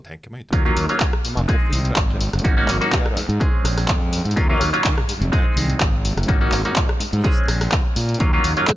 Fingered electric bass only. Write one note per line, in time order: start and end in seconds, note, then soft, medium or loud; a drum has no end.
0.53 0.70 D#2 medium
0.76 0.86 D#2 medium
1.37 1.45 F1 medium
1.73 1.90 C2 medium
1.97 2.28 G#1 medium
2.33 2.42 F#1 medium
2.45 2.62 G#1 medium
2.69 2.78 G#1 medium
3.17 muted fingered electric bass stroke soft
3.29 3.37 G#2 medium
3.64 3.90 A#1 medium
3.89 4.20 F2 medium
4.25 4.33 G#2 medium
4.37 4.54 D#2 medium
4.61 4.70 D#2 medium
5.21 5.29 F1 medium
5.56 5.74 C2 medium
5.81 6.12 G#1 medium
6.17 6.25 F#1 medium
6.29 6.46 G#1 medium
6.52 6.62 G#1 medium
7.00 muted fingered electric bass stroke soft
7.13 7.21 G#2 medium
7.48 7.66 A#1 medium
7.96 8.14 A#2 medium
8.20 8.38 D#2 medium
8.44 8.54 D#2 medium